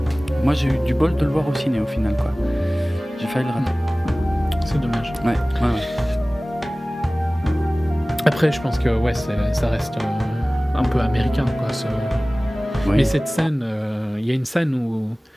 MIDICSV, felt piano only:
0, 0, Header, 1, 2, 480
1, 0, Start_track
1, 0, Key_signature, -3, "major"
1, 0, Tempo, 845070
1, 400, Time_signature, 4, 2, 24, 8
1, 7653, End_track
2, 0, Start_track
2, 0, Title_t, "Felt piano"
2, 0, Program_c, 0, 0
2, 0, Note_on_c, 0, 50, 59
2, 0, Note_on_c, 0, 57, 54
2, 0, Note_on_c, 0, 61, 58
2, 0, Note_on_c, 0, 66, 67
2, 42, Control_c, 0, 64, 127
2, 380, Note_on_c, 0, 48, 61
2, 393, Note_on_c, 0, 56, 60
2, 397, Note_off_c, 0, 50, 0
2, 401, Note_off_c, 0, 57, 0
2, 404, Note_off_c, 0, 61, 0
2, 408, Note_off_c, 0, 66, 0
2, 408, Control_c, 0, 64, 0
2, 421, Note_on_c, 0, 64, 54
2, 448, Note_off_c, 0, 64, 0
2, 458, Note_on_c, 0, 65, 71
2, 515, Control_c, 0, 64, 127
2, 1331, Note_off_c, 0, 48, 0
2, 1338, Note_off_c, 0, 56, 0
2, 1342, Note_on_c, 0, 46, 63
2, 1356, Note_on_c, 0, 56, 58
2, 1369, Control_c, 0, 64, 0
2, 1370, Note_on_c, 0, 60, 57
2, 1371, Note_off_c, 0, 65, 0
2, 1383, Note_on_c, 0, 62, 69
2, 1467, Control_c, 0, 64, 127
2, 2292, Note_off_c, 0, 46, 0
2, 2299, Note_off_c, 0, 56, 0
2, 2301, Note_on_c, 0, 51, 68
2, 2306, Note_off_c, 0, 60, 0
2, 2313, Note_off_c, 0, 62, 0
2, 2314, Note_on_c, 0, 50, 58
2, 2329, Control_c, 0, 64, 0
2, 2330, Note_on_c, 0, 65, 60
2, 2343, Note_on_c, 0, 66, 55
2, 2369, Note_off_c, 0, 66, 0
2, 2380, Note_on_c, 0, 55, 75
2, 2432, Control_c, 0, 64, 127
2, 4208, Note_off_c, 0, 51, 0
2, 4215, Note_off_c, 0, 50, 0
2, 4222, Note_off_c, 0, 65, 0
2, 4223, Note_on_c, 0, 51, 65
2, 4235, Note_on_c, 0, 63, 59
2, 4248, Note_off_c, 0, 55, 0
2, 4249, Note_on_c, 0, 53, 60
2, 4264, Note_on_c, 0, 66, 60
2, 4289, Note_off_c, 0, 66, 0
2, 4300, Note_on_c, 0, 67, 68
2, 6129, Note_off_c, 0, 51, 0
2, 6135, Note_off_c, 0, 63, 0
2, 6140, Note_on_c, 0, 48, 68
2, 6142, Note_off_c, 0, 53, 0
2, 6150, Note_on_c, 0, 58, 62
2, 6161, Note_on_c, 0, 60, 64
2, 6167, Control_c, 0, 64, 0
2, 6168, Note_off_c, 0, 67, 0
2, 6170, Note_on_c, 0, 64, 64
2, 6182, Note_on_c, 0, 68, 77
2, 6278, Control_c, 0, 64, 127
2, 7653, Note_off_c, 0, 48, 0
2, 7653, Note_off_c, 0, 58, 0
2, 7653, Note_off_c, 0, 60, 0
2, 7653, Note_off_c, 0, 64, 0
2, 7653, Note_off_c, 0, 68, 0
2, 7653, End_track
0, 0, End_of_file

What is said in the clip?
moi, j'ai eu du bol de le voir au ciné au final, quoi. J'ai failli le rater. C'est dommage. Ouais, ouais, ouais. Après, je pense que ouais, ça reste euh, un peu américain, quoi. ce- Oui. Mais cette scène, euh, il y a une scène où